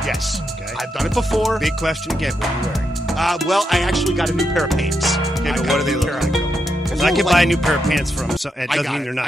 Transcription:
Already playing: G1 E5
0.02 shaker
0.14 kick, closed hi-hat
0.34 mid tom, shaker
0.48 shaker
0.67 shaker
0.80 closed hi-hat
0.99 G1, frame drum, shaker
1.12 kick, shaker
1.31 frame drum, shaker
1.45 closed hi-hat
1.64 kick, shaker
1.78 shaker
1.98 shaker
2.10 G1, closed hi-hat, mid tom, frame drum
2.29 kick, shaker
2.43 C2, clap, shaker
2.62 mid tom, shaker
2.75 A#1, kick, closed hi-hat, mid tom
2.96 shaker
3.08 G1, frame drum, shaker
3.28 shaker
3.41 E4, closed hi-hat
3.61 shaker
3.73 G1 F4, kick, shaker
3.93 D4, frame drum, shaker
4.06 closed hi-hat
4.25 F3, shaker
4.38 F4 G4, shaker
4.59 shaker
4.70 D2 F3, closed hi-hat, frame drum
4.92 shaker
5.04 F3 A#4, clap, shaker
5.24 shaker
5.36 A#3, kick, closed hi-hat
5.55 F3, mid tom, shaker
5.70 C5, shaker
5.88 D4, shaker
6.02 closed hi-hat
6.21 D2 F3, frame drum, shaker
6.34 F4 A#4, kick, shaker
6.54 frame drum, shaker
6.67 F3, closed hi-hat
6.86 kick, shaker
6.99 F3 C5, shaker
7.20 shaker
7.32 D2 A#3, closed hi-hat, mid tom, frame drum
7.51 F3, kick, shaker
7.65 clap, shaker
7.84 D4, mid tom, shaker
7.97 D2, kick, closed hi-hat
8.17 F3, shaker
8.29 F4, frame drum, shaker

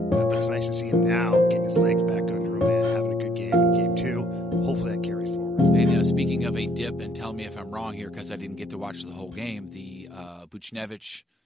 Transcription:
Already playing: F3 G#3 F4 D#5 F5
0.12 A#2 C#5
0.92 F3 A#3 F4
1.33 C5
1.76 F3 A#3 F4 A#4
2.61 A#2 C#5
3.52 F3 A#3 F4 F5
4.52 F3 A#3 F4
5.58 F2 C3 G#3 C4 F4 G#4 F5

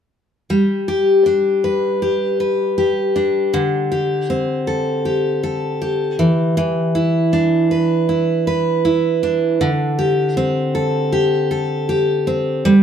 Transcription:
0.50 G3
0.88 G4
1.26 D4
1.64 B4
2.02 G4
2.40 B4
2.78 G4
3.16 D4
3.54 D3
3.92 G4
4.30 C4
4.67 A4
5.05 G4
5.43 A4
5.82 G4
6.19 E3
6.57 E3
6.95 E4
7.33 D4
7.71 B4
8.09 E4
8.47 B4
8.85 E4
9.23 D4
9.61 D3
9.99 G4
10.37 C4
10.75 A4
11.12 G4
11.51 A4
11.89 G4
12.27 C4
12.65 G3

